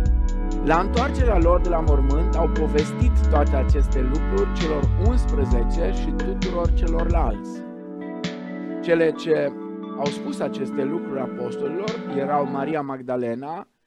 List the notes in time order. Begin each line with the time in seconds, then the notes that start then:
Already playing: E4
0.06 D1 F#3 B3 D4 A4, kick, closed hi-hat
0.29 closed hi-hat
0.51 closed hi-hat
0.74 closed hi-hat
0.85 D2
0.96 snare, closed hi-hat
1.20 F#1, kick, closed hi-hat
1.42 D1, kick, closed hi-hat
1.65 closed hi-hat
1.76 C#1
1.87 A1 G3 A3 D4, closed hi-hat
2.10 closed hi-hat
2.33 closed hi-hat
2.56 cross-stick, closed hi-hat
2.78 C#3, snare, closed hi-hat
3.01 C#2, kick, closed hi-hat
3.24 closed hi-hat
3.36 cross-stick
3.47 closed hi-hat
3.69 G1 B3 F#4, kick, closed hi-hat
3.92 closed hi-hat
4.15 closed hi-hat
4.38 closed hi-hat
4.60 snare, closed hi-hat
4.83 G2, kick, closed hi-hat
5.06 G1, kick, closed hi-hat
5.28 closed hi-hat
5.40 B2
5.51 E1 E4 B4, closed hi-hat
5.74 closed hi-hat
5.97 closed hi-hat
6.19 cross-stick, closed hi-hat
6.42 snare, closed hi-hat
6.65 E1, kick, closed hi-hat
6.87 closed hi-hat
6.99 cross-stick
7.10 E1, kick, closed hi-hat
7.33 F#3 B3 D4 E4 A4
7.55 D5
8.01 E4
8.23 D5, snare
8.47 E5
8.69 E4
9.15 G3 A3 A4 D6
9.37 D4
9.83 D6
10.06 snare
10.73 D4
10.97 F#3 B3 D4
11.19 A4
11.65 B3
11.88 A4, snare
12.10 G5
12.33 B3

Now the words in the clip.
La întoarcerea lor de la mormânt au povestit toate aceste lucruri celor 11 și tuturor celorlalți. Cele ce au spus aceste lucruri apostolilor erau Maria Magdalena,